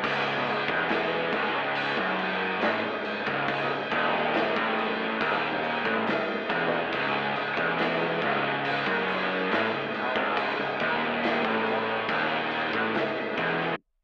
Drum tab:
CC |x-x-x-x-x-x-x-x-|x-x-x-x-x-x-x-x-|x-x-x-x-x-x-x-x-|x-x-x-x-x-x-x-x-|
SD |---oo-------o--o|---oo-------o---|----o-------o---|----o-------o--o|
BD |o--o--o--o-----o|o-o--o--o--o--o-|o--o--o--o-----o|o-o--o--o--o--o-|